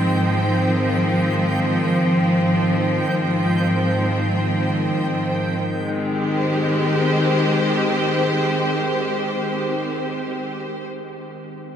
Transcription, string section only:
0.00 5.60 G#2 medium
0.00 5.58 D#3 medium
0.00 5.60 F3 medium
0.00 5.60 C4 medium
0.00 5.61 C5 medium
0.00 5.60 G5 medium
5.59 10.15 D#3 medium
5.74 10.30 G#3 medium
5.94 10.50 C4 medium
6.12 10.68 G4 medium
6.31 10.87 C5 medium

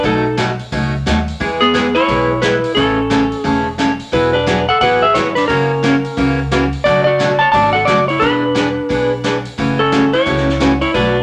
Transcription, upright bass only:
0.04 0.58 B1 medium
0.72 1.01 C#2 medium
1.06 1.35 D#2 medium
1.40 1.95 E2 medium
2.08 2.63 B1 medium
2.77 3.31 A1 medium
3.44 3.99 E1 medium
4.13 4.67 E1 medium
4.81 5.10 A1 medium
5.15 5.44 G#1 medium
5.49 6.04 F#1 medium
6.17 6.72 C#2 medium
6.85 7.40 F#1 medium
7.53 7.83 G#1 medium
7.87 8.17 F#1 medium
8.22 8.76 E1 medium
8.90 9.44 B1 medium
9.58 10.13 F#1 medium
10.26 10.81 C#2 medium
10.94 11.22 B1 medium

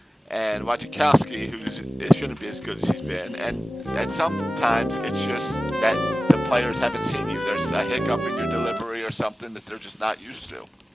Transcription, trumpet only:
3.86 3.99 G4 medium
3.97 4.09 A4 medium
4.07 4.29 A#4 medium
4.27 4.41 C5 medium
4.40 4.49 A4 medium
4.48 4.71 A#4 medium
4.70 4.81 A4 medium
4.80 4.89 G4 medium
4.89 5.02 G4 medium
5.00 5.12 F#4 medium
5.10 5.54 G4 medium
5.52 5.63 A4 medium
5.61 5.71 A#4 medium
5.71 5.94 C5 medium
5.93 6.14 D5 loud
6.12 6.23 C5 medium
6.22 6.34 A#4 medium
6.33 6.52 A4 medium
6.51 6.62 G4 medium
6.61 6.73 A4 medium
6.72 6.95 A#4 medium
6.93 7.11 A4 medium
7.12 7.26 G4 medium
7.25 7.35 A4 medium
7.34 7.56 B4 medium
7.54 7.67 C#5 loud
7.66 7.77 A4 medium
7.75 7.96 B4 medium
7.98 8.10 C#5 medium
8.09 8.18 D5 medium
8.17 8.30 C#5 medium
8.29 8.39 D5 medium
8.37 8.79 E5 medium

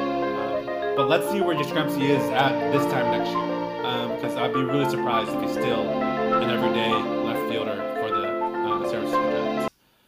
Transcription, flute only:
0.52 0.58 D#5 medium
0.82 0.88 F5 medium
0.98 1.04 D#6 medium
1.27 1.33 A5 soft
1.57 1.63 C6 medium
2.31 2.37 E5 medium
2.61 2.67 F5 medium
2.76 2.82 D6 medium
3.05 3.11 A5 soft
3.35 3.41 C6 medium
4.09 4.15 E5 medium
4.39 4.45 F5 medium
4.54 4.60 D6 medium
4.83 4.89 A5 medium
5.13 5.19 D6 medium
5.88 5.94 E5 medium
6.18 6.24 F5 medium
6.32 6.38 E6 medium
6.62 6.68 A5 soft
6.91 6.97 D6 medium
7.66 7.72 E5 medium
7.96 8.02 F5 medium
8.11 8.17 E6 medium
8.41 8.47 A5 medium
8.70 8.76 D6 medium
9.14 9.20 C6 medium
9.45 9.51 E5 medium

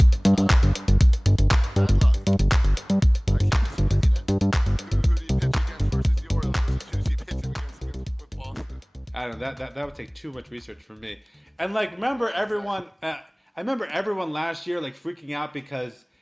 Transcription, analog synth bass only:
0.25 0.34 G2 loud
0.38 0.47 G2 medium
0.63 0.72 G1 medium
0.88 0.97 G1 medium
1.26 1.35 G1 medium
1.39 1.48 G1 medium
1.76 1.86 G2 medium
1.89 1.98 G1 medium
2.27 2.36 G2 loud
2.39 2.49 G1 medium
2.64 2.74 G1 medium
2.90 2.99 G2 medium
3.28 3.37 G1 medium
3.40 3.50 G1 medium
3.78 3.87 G1 medium
3.91 4.00 G1 medium
4.28 4.38 G2 medium
4.41 4.50 G2 medium
4.66 4.76 G1 medium
4.92 5.01 G1 medium
5.29 5.39 C2 loud
5.42 5.51 C2 medium
5.80 5.89 G1 medium
5.92 6.02 C2 medium
6.30 6.40 G1 medium
6.43 6.52 C2 medium
6.68 6.77 C2 medium
6.93 7.03 G1 medium
7.31 7.40 C2 medium
7.44 7.53 C2 medium
7.81 7.91 C2 medium
7.94 8.03 C2 medium
8.32 8.41 G1 medium
8.45 8.54 G1 medium
8.70 8.79 C2 medium
8.95 9.04 C2 medium
9.33 9.42 D2 medium
9.45 9.55 D2 medium
9.83 9.92 D1 medium
9.96 10.05 D2 medium
10.34 10.43 D1 medium
10.46 10.55 D2 medium
10.71 10.81 D2 medium
10.97 11.06 D1 medium
11.34 11.44 D2 medium
11.47 11.56 D2 medium
11.85 11.94 D2 medium
11.97 12.07 D2 medium
12.35 12.45 D2 medium
12.48 12.57 A1 medium
12.73 12.82 A1 medium
12.98 13.08 A1 medium

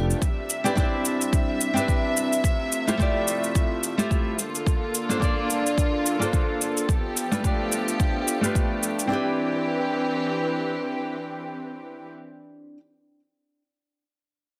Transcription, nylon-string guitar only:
0.00 0.19 A3 medium
0.00 0.20 D4 medium
0.00 0.20 F4 medium
0.00 0.21 G4 medium
0.00 0.21 B4 medium
0.64 0.74 C4 medium
0.64 0.74 D4 medium
0.64 0.74 E4 medium
0.64 0.74 G4 medium
0.64 0.75 B4 medium
0.75 1.72 C4 medium
0.75 1.72 D4 medium
0.75 1.73 E4 medium
0.75 1.73 G4 medium
0.80 1.74 C5 medium
1.74 2.41 C4 medium
1.74 2.42 D4 medium
1.74 2.42 E4 medium
1.74 2.43 G4 medium
1.78 2.43 B4 medium
2.87 2.96 A3 medium
2.87 2.97 E4 medium
2.87 2.97 F4 medium
2.87 2.97 G4 medium
2.87 2.97 C5 medium
2.97 3.94 A3 medium
2.97 3.94 E4 medium
2.97 3.95 F4 medium
2.97 3.95 G4 medium
3.02 3.96 D5 medium
3.98 4.36 A3 medium
3.98 4.37 E4 medium
3.98 4.37 F4 medium
3.98 4.37 G4 medium
3.98 4.37 C5 medium
5.09 5.18 A#3 medium
5.09 5.19 D4 medium
5.09 5.19 F4 medium
5.09 5.19 A4 medium
5.09 5.19 C5 medium
5.19 6.16 A#3 medium
5.19 6.17 D4 medium
5.19 6.17 F4 medium
5.19 6.17 A4 medium
5.24 6.18 D5 medium
6.19 6.86 A#3 medium
6.19 6.86 D4 medium
6.19 6.87 F4 medium
6.19 6.87 A4 medium
6.19 6.88 C5 medium
7.31 7.41 A3 medium
7.31 7.41 D4 medium
7.31 7.41 F4 medium
7.31 7.41 G4 medium
7.31 7.42 B4 medium
7.43 8.39 A3 medium
7.43 8.39 D4 medium
7.43 8.39 F4 medium
7.43 8.40 G4 medium
7.47 8.41 D5 medium
8.41 9.07 A3 medium
8.41 9.08 D4 medium
8.41 9.09 F4 medium
8.41 9.09 G4 medium
8.41 9.10 B4 medium
9.07 12.77 C4 medium
9.07 12.78 D4 medium
9.07 12.79 E4 medium
9.12 12.79 G4 medium
9.12 12.80 B4 medium

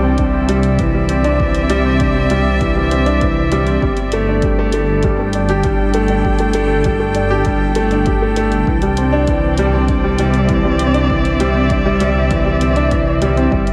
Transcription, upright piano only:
0.00 0.79 E3 medium
0.00 0.49 G3 loud
0.00 0.03 C4 medium
0.00 0.17 C4 medium
0.00 0.18 D4 loud
0.18 0.27 D4 medium
0.33 0.48 C4 medium
0.49 0.63 G3 loud
0.79 0.88 E3 medium
0.94 1.09 G3 medium
1.09 1.24 C4 medium
1.24 1.39 D4 loud
1.40 1.54 E3 medium
1.70 1.79 G3 loud
1.85 2.00 C4 medium
2.00 2.09 D4 medium
2.15 2.30 C4 medium
2.31 2.45 G3 loud
2.61 2.70 E3 medium
2.76 2.90 G3 medium
2.91 3.06 C4 medium
3.06 3.21 D4 loud
3.22 3.36 E3 medium
3.52 3.61 G3 loud
3.67 3.82 C4 medium
3.82 3.97 G3 medium
4.13 4.22 A3 loud
4.28 4.42 D4 medium
4.44 4.52 G4 medium
4.59 4.72 A3 loud
4.74 4.88 A3 medium
5.04 5.12 G3 medium
5.20 5.34 A3 medium
5.35 5.49 D4 medium
5.49 5.64 G4 loud
5.64 5.79 G3 medium
5.94 6.03 A3 loud
6.10 6.24 D4 medium
6.24 6.33 G4 medium
6.40 6.53 A3 medium
6.55 6.69 A3 loud
6.85 6.94 G3 medium
7.00 7.15 A3 medium
7.15 7.30 D4 medium
7.30 7.45 G4 loud
7.46 7.60 G3 medium
7.76 7.85 A3 loud
7.92 8.06 D4 medium
8.07 8.15 G4 medium
8.22 8.35 A3 loud
8.37 8.51 A3 loud
8.68 8.76 E3 medium
8.82 8.97 G3 medium
8.98 9.12 C4 medium
9.12 9.27 D4 loud
9.28 9.43 E3 medium
9.59 9.67 G3 loud
9.74 9.88 C4 medium
9.89 9.97 D4 medium
10.04 10.18 G3 medium
10.19 10.33 G3 loud
10.49 10.58 E3 medium
10.64 10.79 G3 medium
10.80 10.94 C4 medium
10.94 11.09 D4 medium
11.10 11.24 E3 medium
11.40 11.49 G3 loud
11.55 11.70 C4 medium
11.71 11.79 D4 medium
11.85 11.99 G3 loud
12.01 12.15 G3 medium
12.31 12.39 E3 medium
12.46 12.60 G3 medium
12.62 12.76 C4 medium
12.76 12.91 D4 loud
12.92 13.06 E3 medium
13.22 13.30 G3 loud
13.37 13.51 C4 medium
13.51 13.66 G3 medium

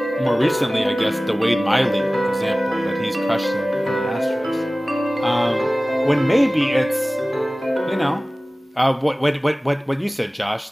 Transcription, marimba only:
0.00 0.16 B4 medium
0.26 0.45 F#4 medium
0.41 0.59 A4 medium
0.70 0.88 C4 medium
0.99 1.17 E4 medium
1.42 1.60 D4 medium
1.71 1.89 C5 medium
2.00 2.18 G4 medium
2.14 2.33 B4 medium
2.43 2.61 C4 medium
2.72 2.90 E4 medium
3.15 3.33 D4 loud
3.44 3.62 C5 medium
3.73 3.91 G4 medium
3.87 4.05 B4 medium
4.16 4.34 C4 medium
4.45 4.63 E4 loud
4.88 5.07 D4 medium
5.17 5.35 C5 medium
5.45 5.64 G4 medium
5.60 5.79 A4 medium
5.89 6.07 C4 medium
6.18 6.36 E4 medium
6.61 6.80 D4 medium
6.90 7.08 C5 medium
7.19 7.37 G4 medium
7.33 7.52 A4 medium
7.62 7.81 C4 medium
7.77 8.03 F#4 medium

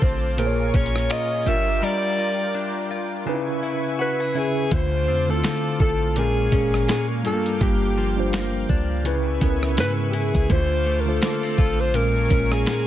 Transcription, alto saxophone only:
0.03 0.40 C5 medium
0.39 0.77 A#4 loud
0.75 1.13 C#5 loud
1.12 1.49 D#5 loud
1.48 1.86 E5 loud
1.84 2.92 D5 loud
4.01 4.39 B4 loud
4.38 4.75 G#4 loud
4.73 5.32 C5 loud
5.30 5.81 A4 loud
5.81 6.14 A4 loud
6.18 6.85 G#4 loud
6.90 7.06 G#4 medium
7.26 7.64 A4 medium
7.63 8.34 G4 medium
9.79 9.93 B4 loud
10.09 10.17 G4 medium
10.16 10.53 G#4 loud
10.51 11.01 C5 loud
11.00 11.10 A#4 medium
11.08 11.59 A4 loud
11.59 11.82 A4 medium
11.80 11.96 C5 loud
11.95 12.54 A#4 loud
12.52 12.87 G#4 loud

